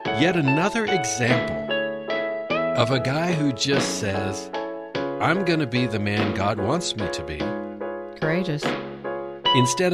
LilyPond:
<<
  \new Staff \with { instrumentName = "Electric slide guitar" } { \time 12/8 \key fis \minor \tempo 4. = 49 fis''8 a''8 fis''8 e''8 cis''8 e''8 e''4 r2 | r1 r4. b''8 | }
  \new Staff \with { instrumentName = "Upright piano" } { \time 12/8 \key fis \minor <e' gis' a' cis''>8 <e' fis' a' cis''>8 <e' gis' a' cis''>8 <e' gis' a' b'>8 <e' gis' a' cis''>8 <e' gis' a' cis''>8 <e' gis' a' cis''>8 <e' gis' a' b'>8 <e' gis' a' cis''>8 <e' gis' a' cis''>8 <e' gis' a' cis'' fis''>8 <e' a' cis'' gis'' a''>8 | <eis' gis' b' cis''>8 <eis' gis' b' cis''>8 <eis' gis' b' cis''>8 <eis' gis' b' cis''>8 <eis' gis' b' cis''>8 <eis' gis' b' cis''>8 <eis' gis' b' cis''>8 <eis' gis' b' cis''>8 <eis' gis' b' cis''>8 <eis' gis' b' cis''>8 <eis' gis' b' cis''>8 <eis' gis' b' cis''>8 | }
  \new Staff \with { instrumentName = "Fingered electric bass" } { \clef bass \time 12/8 \key fis \minor cis,4. d,4. e,4. fis,4. | cis4. a,4. gis,4. cis,4. | }
  \new DrumStaff \with { instrumentName = "Drums" } \drummode { \time 12/8 <hh bd>4 hh8 <hh sn>4 <hh sn>8 <hh bd>4 <hh bd>8 <hh sn>4 hh8 | <hh bd>4 hh8 <hh sn>4 <hh sn>8 <hh bd>4 <hh bd>8 <hh sn>4 <hh bd>8 | }
>>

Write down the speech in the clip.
yet another example of a guy who just says, I'm going to be the man God wants me to be. Courageous. Instead